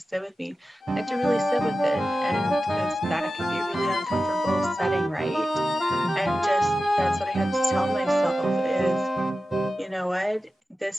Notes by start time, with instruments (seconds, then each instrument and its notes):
0.84 nylon-string guitar C3 D#3 G3 D4 G4, bandoneon C4 D4 D#4, violin G5
1.07 bandoneon C4 C5
1.22 nylon-string guitar C3 D#3 G3 D4 G4, bandoneon C4 D4 D#4
1.26 bandoneon D5
1.58 nylon-string guitar C3 D#3 G3 D4 G4, bandoneon C4 D4 D#4 D#5
1.78 bandoneon D4 D5
1.93 nylon-string guitar G#2 A#2 D#3 G#3 D#4 G#4, bandoneon G#3 A#3 D#4, violin G#5
1.99 bandoneon C4 C5
2.31 nylon-string guitar G#2 A#2 D#3 G#3 D#4 G#4, bandoneon G#3 A#3 D#4 A#4
2.50 bandoneon D4 D5
2.66 nylon-string guitar G#2 A#2 D#3 G#3 D#4 G#4, bandoneon G#3 A#3 D#4 D#5
3.02 nylon-string guitar A2 F3 A3 C4 F4, bandoneon A3 C4 F4, violin A5
3.20 bandoneon D#4 D#5
3.38 nylon-string guitar A2 F3 A3 C4 F4, bandoneon A3 C4 F4 F5
3.74 nylon-string guitar A2 F3 A3 C4 F4, bandoneon A3 C4 F4 G4 G5, violin C6
3.94 bandoneon F4 F5
4.08 nylon-string guitar G2 B2 D3 G3 B3 G4, bandoneon G3 B3 D4 D#4 D#5, violin B5
4.45 nylon-string guitar G2 B2 D3 G3 B3 G4, bandoneon G3 B3 D4 D5
4.63 bandoneon F4 F5
4.78 nylon-string guitar G2 B2 G3, bandoneon G4 G5
4.83 nylon-string guitar D3 B3 G4, bandoneon G3 B3 D4
5.18 nylon-string guitar C3 D#3 A#3 C4 G4, bandoneon A#3 C4 D#4, violin A#5
5.34 bandoneon D#4 D#5
5.54 nylon-string guitar C3 D#3 A#3 C4 G4, bandoneon A#3 C4 D#4
5.80 bandoneon F4 F5
5.89 nylon-string guitar C3 D#3 A#3 C4 G4, bandoneon A#3 C4 D#4
6.08 bandoneon G4 G5
6.25 nylon-string guitar F2 C3 D#3 G#3 C4 F4, bandoneon G#3 D#4 F4 F5, violin G#5
6.42 bandoneon G#4 G#5
6.61 nylon-string guitar F2 C3 D#3 G#3 C4 F4, bandoneon G#3 D#4 F4
6.80 bandoneon G#4 G#5
6.97 nylon-string guitar F2 C3 D#3 G#3 C4 F4, bandoneon G#3 D#4 F4
7.34 nylon-string guitar G2 C3 G3 C4 D#4 G4, bandoneon G3 C4 D#4 G4, violin G5
7.52 bandoneon C4 C5
7.70 nylon-string guitar G2 C3 G3 C4 D#4 G4, bandoneon G3 C4 D#4 G4
8.06 nylon-string guitar G3 B3 F4, bandoneon B3 D4 F4 G4 D5, violin F5
8.24 bandoneon C4 C5
8.43 nylon-string guitar C3 D#3 G3 C4 G4, bandoneon C4 D#4 G4, violin D#5
8.78 nylon-string guitar C3 D#3 G3 C4 G4, bandoneon C4 D#4 G4
9.15 nylon-string guitar C3 D#3 G3 C4 G4, bandoneon C4 D#4 G4
9.51 nylon-string guitar C3 D#3 G3 C4 G4, bandoneon C4 D#4 G4 C5, violin D#5